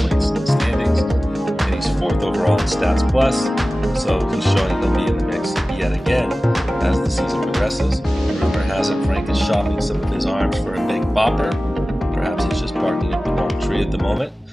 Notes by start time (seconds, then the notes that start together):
0.11 C#2 D#3 G#3 C#4 D#4 G#4, kick, closed hi-hat
0.24 muted clean electric guitar stroke, closed hi-hat
0.36 A#3, open hi-hat
0.48 C#3 G#3 C#4 D#4 F4, closed hi-hat
0.60 C#2, kick, snare, clap, closed hi-hat
0.73 G#3 C4 C#4 D#4 G#4, closed hi-hat
0.85 D#2, muted clean electric guitar stroke, open hi-hat
0.98 C4, closed hi-hat
1.10 C#2 A#3, kick, closed hi-hat
1.23 closed hi-hat
1.35 muted clean electric guitar stroke, open hi-hat
1.48 G#3, closed hi-hat
1.59 C2, muted clean electric guitar stroke, kick, snare, clap, closed hi-hat
1.72 C4, closed hi-hat
1.85 G1 A#3, open hi-hat
1.98 closed hi-hat
2.10 G#1 G#3 A#3 C4 D#4 G#4, kick, closed hi-hat
2.22 muted clean electric guitar stroke, closed hi-hat
2.34 G#3, open hi-hat
2.47 G#2 A#3 C4 D#4 G#4, closed hi-hat
2.58 G#1, kick, snare, clap, closed hi-hat
2.71 A#3 C4 D#4 G#4, closed hi-hat
2.84 C2, muted clean electric guitar stroke, open hi-hat
2.96 A#3, closed hi-hat
3.09 A#1, kick, closed hi-hat
3.21 A#3 C4 D#4 G#4, closed hi-hat
3.34 muted clean electric guitar stroke, open hi-hat
3.46 A#3, closed hi-hat
3.58 G#1, muted clean electric guitar stroke, kick, snare, clap, closed hi-hat
3.71 closed hi-hat
3.83 F1 G#3, open hi-hat
3.96 C4, closed hi-hat
4.08 G1 F3 G3 A#3 D#4 F4 G4, kick, closed hi-hat
4.20 muted clean electric guitar stroke, closed hi-hat
4.33 A#3, open hi-hat
4.45 G2 A#3 D#4 F4 G4, closed hi-hat
4.57 G1, kick, snare, clap, closed hi-hat
4.70 A#3 C4 D#4 F4 A#4, closed hi-hat
4.82 A#1, muted clean electric guitar stroke, open hi-hat
4.95 C4, closed hi-hat
5.07 G1 A#3, kick, closed hi-hat
5.20 closed hi-hat
5.32 muted clean electric guitar stroke, open hi-hat
5.44 G3, closed hi-hat
5.56 F1, muted clean electric guitar stroke, kick, snare, clap, closed hi-hat
5.69 C4, closed hi-hat
5.81 G#1 A#3, open hi-hat
5.94 closed hi-hat
6.06 A#1 C#3 A#3 C4 C#4 F4 A#4 C5, kick, closed hi-hat
6.19 muted clean electric guitar stroke, closed hi-hat
6.31 C#4, open hi-hat
6.43 A#2 C4 C#4 F4 A#4, closed hi-hat
6.55 A#1, kick, snare, clap, closed hi-hat
6.68 C4 C#4 F4 A#4, closed hi-hat
6.81 C2, muted clean electric guitar stroke, open hi-hat
6.93 A#3, closed hi-hat
7.05 A#1, kick, closed hi-hat
7.18 C4 C#4 F4 A#4, closed hi-hat
7.30 muted clean electric guitar stroke, open hi-hat
7.43 D#4, closed hi-hat
7.54 G#1, muted clean electric guitar stroke, kick, snare, clap, closed hi-hat
7.67 closed hi-hat
7.80 C2 C#4, open hi-hat
7.92 C4, closed hi-hat
8.04 C#2 D#3 G#3 C#4 D#4 G#4, kick, downlifter
8.17 muted clean electric guitar stroke
8.29 D#4
8.42 D#2 G#3 C#4 D#4 F4 G#4
8.54 C2 D#4, finger snap, kick
8.79 G#3 C#4 D#4 G#4, muted clean electric guitar stroke
8.91 D#4
9.04 C#2, kick
9.16 F4
9.28 C2 G#3 C#4 D#4 G#4, muted clean electric guitar stroke
9.41 G#3 C#4 D#4 G#4
9.53 finger snap, muted clean electric guitar stroke, kick
9.66 C#2 D#4
9.78 F1 C4
9.91 G1
10.03 G#1 A#3 C4 D#4 G#4, kick
10.15 muted clean electric guitar stroke
10.28 A#3
10.40 A#1 A#3 C4 D#4 G#4
10.53 G#1 C4, finger snap, kick
10.77 A#3 C4 D#4 F4, muted clean electric guitar stroke
10.90 C4
11.02 A#1, muted clean electric guitar stroke, kick
11.27 G#1 A#3 C4 D#4 G#4
11.39 G#3 A#3 C4 D#4 G4
11.52 finger snap, muted clean electric guitar stroke, kick
11.64 A#1
11.76 G1 A#3
11.89 F1 G#3
12.01 G1 F3 G3 A#3 D#4 F4 G4, kick
12.14 muted clean electric guitar stroke
12.26 D#4
12.38 A#1 A#3 D#4 F4 G4
12.51 F1 D#4, finger snap, kick
12.76 A#3 D#4 F4 G4, muted clean electric guitar stroke
12.88 D#4
13.01 G1, kick
13.13 F4
13.25 F1 A#3 D#4 F4 G4, muted clean electric guitar stroke
13.38 A#3 C4 D#4 F4 G4
13.50 finger snap, muted clean electric guitar stroke, kick
13.63 G1 D#4
13.75 G1 C4
13.87 G#1
13.99 A#1 C#3 A#3 C4 C#4 F4 A#4 C5, kick
14.12 muted clean electric guitar stroke